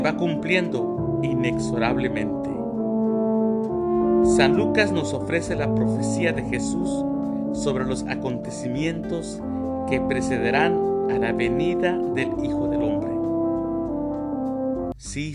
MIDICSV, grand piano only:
0, 0, Header, 1, 2, 480
1, 0, Start_track
1, 0, Key_signature, -1, "minor"
1, 0, Tempo, 890208
1, 525, Time_signature, 3, 2, 24, 8
1, 1479, Tempo, 916031
1, 2919, Tempo, 990099
1, 4359, Tempo, 960000
1, 4842, Key_signature, -1, "major"
1, 5319, Tempo, 878477
1, 7239, Tempo, 913242
1, 7778, End_track
2, 0, Start_track
2, 0, Title_t, "Grand piano"
2, 0, Program_c, 0, 0
2, 0, Control_c, 0, 64, 127
2, 0, Note_on_c, 0, 38, 33
2, 0, Note_on_c, 0, 53, 25
2, 0, Note_on_c, 0, 57, 27
2, 0, Note_on_c, 0, 62, 30
2, 41, Note_off_c, 0, 53, 0
2, 41, Note_on_c, 0, 53, 31
2, 44, Note_off_c, 0, 62, 0
2, 44, Note_on_c, 0, 62, 33
2, 46, Note_off_c, 0, 57, 0
2, 46, Note_on_c, 0, 57, 29
2, 187, Note_off_c, 0, 53, 0
2, 189, Note_off_c, 0, 62, 0
2, 190, Note_off_c, 0, 57, 0
2, 203, Note_on_c, 0, 53, 28
2, 209, Note_on_c, 0, 57, 31
2, 212, Note_on_c, 0, 62, 33
2, 349, Note_off_c, 0, 53, 0
2, 352, Note_off_c, 0, 57, 0
2, 353, Note_off_c, 0, 62, 0
2, 374, Note_on_c, 0, 53, 27
2, 375, Note_on_c, 0, 57, 28
2, 378, Note_on_c, 0, 62, 28
2, 514, Note_off_c, 0, 53, 0
2, 515, Note_off_c, 0, 57, 0
2, 516, Note_off_c, 0, 62, 0
2, 527, Note_on_c, 0, 37, 40
2, 535, Note_off_c, 0, 38, 0
2, 535, Control_c, 0, 64, 0
2, 617, Control_c, 0, 64, 127
2, 680, Note_off_c, 0, 37, 0
2, 689, Note_on_c, 0, 55, 27
2, 689, Note_on_c, 0, 57, 29
2, 697, Note_on_c, 0, 64, 30
2, 829, Note_off_c, 0, 55, 0
2, 829, Note_off_c, 0, 57, 0
2, 833, Note_off_c, 0, 64, 0
2, 848, Note_on_c, 0, 55, 30
2, 848, Note_on_c, 0, 57, 30
2, 849, Note_on_c, 0, 64, 30
2, 988, Note_off_c, 0, 55, 0
2, 989, Note_off_c, 0, 57, 0
2, 989, Note_off_c, 0, 64, 0
2, 1017, Note_on_c, 0, 57, 32
2, 1018, Note_on_c, 0, 55, 30
2, 1020, Note_on_c, 0, 64, 36
2, 1153, Note_off_c, 0, 57, 0
2, 1154, Note_off_c, 0, 55, 0
2, 1155, Note_off_c, 0, 64, 0
2, 1168, Note_on_c, 0, 55, 32
2, 1170, Note_on_c, 0, 57, 33
2, 1172, Note_on_c, 0, 64, 35
2, 1308, Note_off_c, 0, 55, 0
2, 1309, Note_off_c, 0, 57, 0
2, 1310, Note_off_c, 0, 64, 0
2, 1323, Note_on_c, 0, 55, 35
2, 1324, Note_on_c, 0, 57, 36
2, 1325, Note_on_c, 0, 64, 37
2, 1465, Note_off_c, 0, 55, 0
2, 1466, Note_off_c, 0, 57, 0
2, 1467, Note_off_c, 0, 64, 0
2, 1492, Note_on_c, 0, 55, 36
2, 1495, Note_on_c, 0, 57, 37
2, 1497, Note_on_c, 0, 64, 41
2, 1630, Note_off_c, 0, 55, 0
2, 1632, Note_off_c, 0, 57, 0
2, 1633, Note_off_c, 0, 64, 0
2, 1648, Note_on_c, 0, 55, 39
2, 1648, Note_on_c, 0, 64, 42
2, 1649, Note_on_c, 0, 57, 38
2, 1793, Note_off_c, 0, 55, 0
2, 1793, Note_off_c, 0, 64, 0
2, 1794, Note_off_c, 0, 57, 0
2, 1821, Note_on_c, 0, 55, 36
2, 1824, Note_on_c, 0, 64, 35
2, 1825, Note_on_c, 0, 57, 34
2, 1960, Note_off_c, 0, 55, 0
2, 1962, Note_off_c, 0, 57, 0
2, 1962, Note_off_c, 0, 64, 0
2, 1977, Control_c, 0, 64, 0
2, 1983, Note_on_c, 0, 38, 47
2, 2066, Control_c, 0, 64, 127
2, 2129, Note_off_c, 0, 38, 0
2, 2138, Note_on_c, 0, 53, 32
2, 2141, Note_on_c, 0, 57, 29
2, 2143, Note_on_c, 0, 62, 37
2, 2272, Note_off_c, 0, 53, 0
2, 2274, Note_off_c, 0, 57, 0
2, 2275, Note_off_c, 0, 62, 0
2, 2291, Note_on_c, 0, 53, 37
2, 2291, Note_on_c, 0, 57, 35
2, 2295, Note_on_c, 0, 62, 36
2, 2428, Note_off_c, 0, 53, 0
2, 2428, Note_off_c, 0, 57, 0
2, 2430, Note_off_c, 0, 62, 0
2, 2437, Note_on_c, 0, 31, 46
2, 2446, Control_c, 0, 64, 0
2, 2546, Control_c, 0, 64, 127
2, 2591, Note_off_c, 0, 31, 0
2, 2596, Note_on_c, 0, 55, 37
2, 2599, Note_on_c, 0, 58, 34
2, 2603, Note_on_c, 0, 62, 35
2, 2740, Note_off_c, 0, 55, 0
2, 2742, Note_off_c, 0, 58, 0
2, 2745, Note_off_c, 0, 62, 0
2, 2758, Note_on_c, 0, 55, 36
2, 2767, Note_on_c, 0, 58, 32
2, 2769, Note_on_c, 0, 62, 36
2, 2904, Note_off_c, 0, 55, 0
2, 2909, Note_off_c, 0, 58, 0
2, 2910, Note_off_c, 0, 62, 0
2, 2922, Note_on_c, 0, 33, 44
2, 2929, Control_c, 0, 64, 0
2, 3023, Control_c, 0, 64, 127
2, 3069, Note_off_c, 0, 33, 0
2, 3078, Note_on_c, 0, 55, 33
2, 3082, Note_on_c, 0, 57, 30
2, 3084, Note_on_c, 0, 61, 34
2, 3216, Note_off_c, 0, 55, 0
2, 3219, Note_off_c, 0, 57, 0
2, 3220, Note_off_c, 0, 61, 0
2, 3239, Note_on_c, 0, 55, 26
2, 3241, Note_on_c, 0, 57, 29
2, 3247, Note_on_c, 0, 61, 31
2, 3379, Note_off_c, 0, 55, 0
2, 3380, Note_off_c, 0, 57, 0
2, 3384, Note_off_c, 0, 61, 0
2, 3390, Note_on_c, 0, 38, 36
2, 3400, Control_c, 0, 64, 0
2, 3501, Control_c, 0, 64, 127
2, 3548, Note_off_c, 0, 38, 0
2, 3549, Note_on_c, 0, 53, 24
2, 3556, Note_on_c, 0, 57, 23
2, 3557, Note_on_c, 0, 62, 28
2, 3697, Note_off_c, 0, 53, 0
2, 3701, Note_off_c, 0, 57, 0
2, 3701, Note_off_c, 0, 62, 0
2, 3712, Note_on_c, 0, 53, 22
2, 3715, Note_on_c, 0, 57, 25
2, 3718, Note_on_c, 0, 62, 27
2, 3858, Note_off_c, 0, 53, 0
2, 3860, Note_off_c, 0, 57, 0
2, 3862, Note_off_c, 0, 62, 0
2, 3871, Note_on_c, 0, 53, 25
2, 3874, Note_on_c, 0, 62, 26
2, 3875, Note_on_c, 0, 57, 25
2, 4019, Note_off_c, 0, 53, 0
2, 4020, Note_off_c, 0, 62, 0
2, 4021, Note_off_c, 0, 57, 0
2, 4031, Note_on_c, 0, 53, 25
2, 4032, Note_on_c, 0, 57, 24
2, 4039, Note_on_c, 0, 62, 26
2, 4179, Note_off_c, 0, 53, 0
2, 4180, Note_off_c, 0, 57, 0
2, 4184, Note_off_c, 0, 62, 0
2, 4190, Note_on_c, 0, 53, 24
2, 4193, Note_on_c, 0, 57, 23
2, 4195, Note_on_c, 0, 62, 25
2, 4338, Note_off_c, 0, 53, 0
2, 4340, Note_off_c, 0, 57, 0
2, 4340, Note_off_c, 0, 62, 0
2, 4350, Note_on_c, 0, 62, 26
2, 4351, Note_on_c, 0, 53, 25
2, 4353, Note_on_c, 0, 57, 25
2, 4501, Note_off_c, 0, 62, 0
2, 4502, Note_off_c, 0, 53, 0
2, 4503, Note_off_c, 0, 57, 0
2, 4515, Note_on_c, 0, 53, 26
2, 4516, Note_on_c, 0, 62, 26
2, 4519, Note_on_c, 0, 57, 25
2, 4666, Note_off_c, 0, 53, 0
2, 4666, Note_off_c, 0, 62, 0
2, 4668, Note_off_c, 0, 57, 0
2, 4676, Note_on_c, 0, 53, 21
2, 4677, Note_on_c, 0, 57, 22
2, 4679, Note_on_c, 0, 62, 26
2, 4821, Note_off_c, 0, 53, 0
2, 4822, Note_off_c, 0, 57, 0
2, 4823, Note_off_c, 0, 62, 0
2, 4828, Note_on_c, 0, 41, 44
2, 4852, Control_c, 0, 64, 0
2, 4931, Control_c, 0, 64, 127
2, 4942, Note_on_c, 0, 57, 31
2, 5065, Note_on_c, 0, 53, 35
2, 5144, Note_off_c, 0, 57, 0
2, 5184, Note_on_c, 0, 60, 33
2, 5265, Note_off_c, 0, 53, 0
2, 5301, Note_on_c, 0, 57, 33
2, 5386, Note_off_c, 0, 60, 0
2, 5427, Note_on_c, 0, 53, 34
2, 5509, Note_off_c, 0, 57, 0
2, 5558, Note_on_c, 0, 60, 34
2, 5631, Note_off_c, 0, 53, 0
2, 5670, Note_on_c, 0, 57, 35
2, 5756, Note_off_c, 0, 60, 0
2, 5795, Note_on_c, 0, 53, 36
2, 5871, Note_off_c, 0, 57, 0
2, 5910, Note_on_c, 0, 60, 40
2, 5994, Note_off_c, 0, 53, 0
2, 6026, Note_on_c, 0, 58, 30
2, 6110, Note_off_c, 0, 60, 0
2, 6156, Note_off_c, 0, 58, 0
2, 6157, Note_on_c, 0, 60, 35
2, 6256, Note_off_c, 0, 41, 0
2, 6264, Note_on_c, 0, 43, 40
2, 6281, Note_off_c, 0, 60, 0
2, 6294, Control_c, 0, 64, 0
2, 6385, Note_on_c, 0, 58, 29
2, 6394, Control_c, 0, 64, 127
2, 6500, Note_on_c, 0, 52, 36
2, 6585, Note_off_c, 0, 58, 0
2, 6622, Note_on_c, 0, 60, 32
2, 6702, Note_off_c, 0, 52, 0
2, 6748, Note_on_c, 0, 58, 36
2, 6822, Note_off_c, 0, 60, 0
2, 6862, Note_on_c, 0, 52, 32
2, 6945, Note_off_c, 0, 58, 0
2, 6983, Note_on_c, 0, 60, 36
2, 7062, Note_off_c, 0, 52, 0
2, 7100, Note_on_c, 0, 58, 37
2, 7182, Note_off_c, 0, 60, 0
2, 7232, Note_on_c, 0, 52, 36
2, 7299, Note_off_c, 0, 58, 0
2, 7351, Note_on_c, 0, 60, 38
2, 7425, Note_off_c, 0, 52, 0
2, 7463, Note_on_c, 0, 58, 32
2, 7547, Note_off_c, 0, 60, 0
2, 7586, Note_on_c, 0, 60, 36
2, 7591, Note_off_c, 0, 58, 0
2, 7687, Note_off_c, 0, 43, 0
2, 7707, Note_on_c, 0, 41, 44
2, 7712, Note_off_c, 0, 60, 0
2, 7729, Control_c, 0, 64, 0
2, 7778, Note_off_c, 0, 41, 0
2, 7778, End_track
0, 0, End_of_file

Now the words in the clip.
va cumpliendo inexorablemente. San Lucas nos ofrece la profecía de Jesús sobre los acontecimientos que precederán a la venida del Hijo del Hombre. Sí,